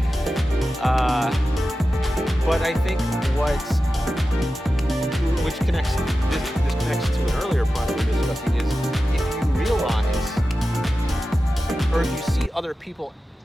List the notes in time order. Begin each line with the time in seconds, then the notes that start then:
Already playing: F4 D5 G5
0.02 A#3 D4 G4, shaker
0.13 D#1, open hi-hat
0.26 D#2 F3 A#3 D4 D#4 G4, closed hi-hat, shaker
0.37 D#2 F3 A#3 D4, kick, clap, shaker
0.50 F3 A#3 D4 D#4 G4 A#4, closed hi-hat, shaker
0.61 C3 D#3 A#3 D4 G4 A#5, open hi-hat
0.73 A#3 D4 G4, closed hi-hat, shaker
0.84 C2 D#3 A#3 C4 D4 G4, kick, shaker
0.98 finger snap, closed hi-hat, shaker
1.08 C3, open hi-hat
1.21 D#3 A#3 C4 D4 G4, closed hi-hat, shaker
1.32 C2 D#3 A#3 D4, kick, clap, shaker
1.46 shaker
1.56 F1 D#3 A3 C4 G4 A4 D#5 A5, open hi-hat
1.69 A3 C4 G4, closed hi-hat, shaker
1.80 F2, kick, shaker
1.93 A3 C4 G4 A4, kick, shaker
2.04 F1, clap, open hi-hat
2.16 F2 F3 A3 C4 D#4 G4, closed hi-hat, shaker
2.28 F2 D#3 A3 C4 G4, kick, clap, shaker
2.40 F3 A3 C4 D#4 G4, closed hi-hat, shaker
2.51 F1 D#3 A3 C4 G4, open hi-hat
2.65 A3 C4 G4, closed hi-hat, shaker
2.75 A#1 F3 A#3 C4 D4 A4 C5, kick, shaker
2.88 finger snap, closed hi-hat, shaker
2.99 A#2, open hi-hat
3.11 F3 A#3 C4 D4 A4, closed hi-hat, shaker
3.23 A#1 F3 C4 D4 A4, kick, clap, shaker
3.36 shaker
3.47 D#1 F3 A#3 D4 F4 G4 D5 G5, open hi-hat
3.59 A#3 D4 G4, closed hi-hat, shaker
3.70 D#2, kick, shaker
3.83 A#3 D4 G4, shaker
3.94 D#1, open hi-hat
4.07 D#2 F3 A#3 D4 D#4 G4, closed hi-hat, shaker
4.18 D#2 F3 A#3 D4 G4, kick, clap, shaker
4.30 F3 A#3 D4 D#4 G4 A#4, closed hi-hat, shaker
4.42 C3 D#3 A#3 D4 G4 D5 A#5, open hi-hat
4.54 A#3 D4 G4, closed hi-hat, shaker
4.65 C2 D#3 A#3 C4 D4 G4, kick, shaker
4.79 finger snap, closed hi-hat, shaker
4.89 C3 D5, open hi-hat
5.02 D#3 A#3 C4 D4 G4, closed hi-hat, shaker
5.13 C2 D#3 A#3 D4 G4, kick, clap, shaker
5.26 shaker
5.37 F1 D#3 A3 C4 G4 D#5 A5, open hi-hat
5.50 A3 C4 G4, closed hi-hat, shaker
5.61 F2, kick, shaker
5.73 A3 C4 G4, kick, shaker
5.85 F1, clap, open hi-hat
5.97 F3 A3 C4 D#4 G4, closed hi-hat, shaker
6.08 F2 D#3 A3 G4, kick, clap, shaker
6.21 F3 A3 C4 D#4 G4, closed hi-hat, shaker
6.32 F1 D#3 A3 C4 G4, clap, open hi-hat
6.45 A3 C4 G4, clap, closed hi-hat, shaker
6.55 A#1 F3 A#3 C4 D4 A4 C5 A5, kick, tambourine, shaker
6.70 finger snap, closed hi-hat, tambourine, shaker
6.80 A#2, open hi-hat, tambourine
6.92 F3 A#3 C4 D4 A4, closed hi-hat, tambourine, shaker
7.03 A#1 F3 C4 D4 A4, kick, clap, tambourine, shaker
7.17 tambourine, shaker
7.27 D#1 F3 A#3 D4 F4 G4 D5 G5, open hi-hat, tambourine
7.41 closed hi-hat, tambourine, shaker
7.51 D#2, kick, tambourine, shaker
7.64 A#3 D4 G4, tambourine, shaker
7.75 D#1, open hi-hat, tambourine
7.88 D#2 F3 A#3 D4 D#4 G4, closed hi-hat, tambourine, shaker
7.99 D#2 F3 A#3 D4, kick, clap, tambourine, shaker
8.11 F3 A#3 D4 D#4 G4 A#4, closed hi-hat, tambourine, shaker
8.23 C3 D#3 A#3 D4 G4 A#5, open hi-hat, tambourine
8.36 A#3 D4 G4, closed hi-hat, tambourine, shaker
8.46 C2 D#3 A#3 C4 D4 G4, kick, tambourine, shaker
8.60 finger snap, closed hi-hat, tambourine, shaker
8.70 C3, open hi-hat, tambourine
8.83 D#3 A#3 C4 D4 G4, closed hi-hat, tambourine, shaker
8.93 C2 D#3 A#3 D4, kick, clap, tambourine, shaker
9.07 tambourine, shaker
9.17 F1 D#3 A3 C4 G4 A4 D#5 A5, open hi-hat, tambourine
9.31 A3 C4 G4, closed hi-hat, tambourine, shaker
9.42 F2, kick, tambourine, shaker
9.55 A3 C4 G4 A4, kick, tambourine, shaker
9.66 F1, clap, open hi-hat, tambourine
9.78 F2 F3 A3 C4 D#4 G4, closed hi-hat, tambourine, shaker
9.89 F2 A3 C4 G4, kick, clap, tambourine, shaker
10.01 F3 A3 C4 D#4 G4, closed hi-hat, tambourine, shaker
10.13 F1 D#3 A3 C4 G4, open hi-hat, tambourine
10.26 A3 C4 G4, closed hi-hat, tambourine, shaker
10.36 A#1 F3 A#3 C4 D4 A4 C5, kick, tambourine, shaker
10.50 finger snap, closed hi-hat, tambourine, shaker
10.61 A#2, open hi-hat, tambourine
10.73 F3 A#3 C4 D4 A4, closed hi-hat, tambourine, shaker
10.84 A#1 F3 C4 D4 A4, kick, clap, tambourine, shaker
10.98 tambourine, shaker
11.08 D#1 F3 A#3 D4 F4 G4 D5 G5, open hi-hat, tambourine
11.22 closed hi-hat, tambourine, shaker
11.32 D#2, kick, tambourine, shaker
11.45 A#3 D4 G4, tambourine, shaker
11.57 D#1, open hi-hat, tambourine
11.69 D#2 F3 A#3 D4 D#4 G4, closed hi-hat, tambourine, shaker
11.80 D#2 F3 A#3 D4 G4, kick, clap, tambourine, shaker
11.93 F3 A#3 D4 D#4 G4 A#4, closed hi-hat, tambourine, shaker
12.04 C3 D#3 A#3 D4 G4 A#5, open hi-hat, tambourine
12.16 A#3 D4 G4, closed hi-hat, tambourine, shaker
12.27 C2 D#3 A#3 C4 D4 G4, kick, tambourine, shaker
12.41 finger snap, closed hi-hat, tambourine, shaker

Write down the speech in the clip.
Uh, but I think what, which connects this this connects to an earlier point we we're discussing is if you realize, or if you see other people